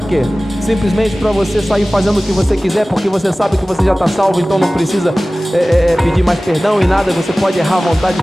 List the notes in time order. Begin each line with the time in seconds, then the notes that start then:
Already playing: G#1 F#3 G#3 C#4 D#4 F#4 A#4, riser
0.11 tambourine
0.23 tambourine
0.39 tambourine
0.50 tambourine
0.67 tambourine
0.77 tambourine
0.93 tambourine
1.05 tambourine
1.20 tambourine
1.33 tambourine
1.47 tambourine
1.59 tambourine
1.75 tambourine
1.87 tambourine
2.03 tambourine
2.15 tambourine
2.30 tambourine
2.41 D#1 D#3 C#4 F4 F#4 A#4, kick, closed hi-hat, tambourine, riser
2.57 closed hi-hat, tambourine
2.69 snare, tambourine
2.84 tambourine
2.96 snare, closed hi-hat, tambourine
3.13 closed hi-hat, tambourine
3.24 D#1, tambourine
3.40 snare, tambourine
3.52 kick, closed hi-hat, tambourine
3.68 D#2, closed hi-hat
3.79 C#4 F4 F#4 A#4, kick, tambourine
3.95 D#1, tambourine
4.06 snare, closed hi-hat, tambourine
4.23 closed hi-hat
4.34 tambourine
4.50 snare, tambourine
4.61 C#4 F4 F#4 A#4, closed hi-hat, tambourine
4.77 closed hi-hat, tambourine
4.89 snare, tambourine
5.05 tambourine
5.17 snare, closed hi-hat, tambourine
5.32 closed hi-hat, tambourine
5.36 closed hi-hat
5.39 closed hi-hat
5.42 closed hi-hat, tambourine
5.61 snare, tambourine
5.72 kick, closed hi-hat, tambourine
5.88 D#2, closed hi-hat
5.99 C#4 F4 F#4 A#4, kick, tambourine
6.15 kick, tambourine
6.27 snare, closed hi-hat, tambourine
6.43 D#1, closed hi-hat
6.54 tambourine
6.70 D#1, tambourine
6.82 G#1 G#3 C#4 D#4 F#4 A#4, kick, closed hi-hat, tambourine
6.97 closed hi-hat, tambourine
7.09 snare, tambourine
7.26 tambourine
7.37 snare, closed hi-hat, tambourine
7.52 closed hi-hat, tambourine
7.64 G#1, tambourine
7.80 snare, tambourine
7.92 kick, closed hi-hat, tambourine
8.08 G#1, closed hi-hat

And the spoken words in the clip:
quê? Simplesmente para você sair fazendo o que você quiser, porque você sabe que você já está salvo, então não precisa é, é, é, pedir mais perdão e nada, você pode errar à vontade